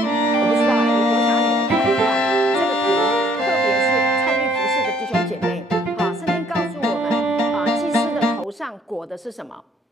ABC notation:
X:1
M:6/8
L:1/16
Q:3/8=72
K:F
V:1 name="Violin"
b2 g2 a2 b6 | g3 a3 b6 | a6 g4- g z | a2 a2 a2 a2 a2 a2 |
b2 b2 b2 b2 b2 b2 |]
V:2 name="Violin"
d6 f6 | e6 f6 | f6 e2 a2 g2 | f2 f2 f2 f2 f2 f2 |
f2 f2 f2 f2 f2 f2 |]
V:3 name="Cello"
D8- D2 z2 | E G A2 G2 F2 G A B2 | c8- c2 z2 | F2 B2 A F G2 F2 E2 |
D8- D2 z2 |]
V:4 name="Viola"
B,12 | C6 D6 | C8- C2 z2 | F,2 F,2 F,2 F,2 F,2 F,2 |
B,2 B,2 B,2 B,2 B,2 B,2 |]